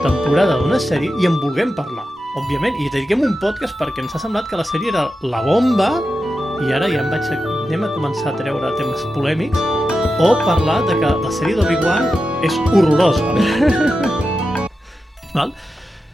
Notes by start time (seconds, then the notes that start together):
Already playing: E2 A3 B3 C#4 F#4 A4
0.06 D2 D4 D5 D6, bodhran
0.26 A3 D4 F#4, bodhran
0.41 A3 D4 F#4, bodhran
0.52 bodhran
0.59 A2, bodhran
0.76 A3 D4 F#4
0.94 A3 D4 F#4, bodhran
1.06 E6
1.13 D6
1.48 E6
1.82 E6
1.87 D6
2.16 B5
3.23 E6 F#6
3.42 F#6
3.60 E6
3.76 E6
3.81 D6
4.12 C#6
4.29 E6
4.66 D6
4.83 C#6
5.33 G2 E5 E6
5.52 A3 B3 G4
5.68 A3 B3 G4 D5 D6
5.85 D2 C#5 C#6
6.04 A3 B3 G4
6.22 A3 B3 G4 B4 B5
6.37 D2 D5 D6
6.55 A3 D4 F#5 F#6
6.59 F#4
6.74 A3 D4 F#4 E6
6.89 A2 F#5 A6
6.95 F#6
7.08 A3 D4 F#4
7.27 A3 D4 F#4
7.43 A2 D5 D6
7.61 A3 D4
7.66 G4
7.74 A3 E6
7.79 D4 G4 D5 D6
7.96 A2 B4 B5
8.16 A3 C#4 G4 A5
8.32 A3 C#4 G4 E5 E6
8.49 D2 D5 D6
8.69 A3 D4 F#4
8.86 A3 D4 F#4
9.03 A2
9.22 A3 D4 F#4
9.37 A3 D4 F#4
9.53 D1 D2 D4 D5 D6, bodhran
9.73 A3 D4 F#4, bodhran
9.83 D6
9.89 A3 D4 E4 F#4 E5 E6, bodhran
10.05 A2, bodhran
10.23 A3 D4 F#4 D5 E6
10.32 D6
10.40 A3 D4 F#4, bodhran
10.56 A1 A2 C#4 C#5 C#6, bodhran
10.76 A3 C#4 E4, bodhran
10.92 A3 C#4 E4, bodhran
11.09 E2, bodhran
11.28 A3 C#4 E4
11.44 A3 C#4 E4, bodhran
11.61 E1 E2 E4 E5 F#6, bodhran
11.69 E6
11.80 G#3 D4 E4 F#4 F#5 F#6, bodhran
11.97 G#3 D4 E4 E5 E6, bodhran
12.13 B2 C#4 C#5 C#6, bodhran
12.33 G#3 D4 E4
12.49 G#3 B3 D4 E4 B4 B5, bodhran
12.64 A1 A2 E4 E5 E6, bodhran
12.78 E6
12.83 A3 C#4 E4, bodhran
12.91 E4 E5 E6
12.99 A3 C#4 D4 E4 D5, bodhran
13.04 D6
13.16 E2 C#4 C#5 C#6, bodhran
13.35 A3 C#4 E4
13.42 E4
13.52 A3 C#4 E4, bodhran
13.67 B1 B2 F#4 F#5 A6, bodhran
13.75 F#6
13.87 A3 B3 D4 E4 E5 E6, bodhran
14.03 A3 B3 D4 D5 D6, bodhran
14.19 F#2 A3 A4 A5, bodhran
14.37 A3 B3 D4 B4
14.42 B5
14.55 A3 B3 C#4 D4 C#5 C#6, bodhran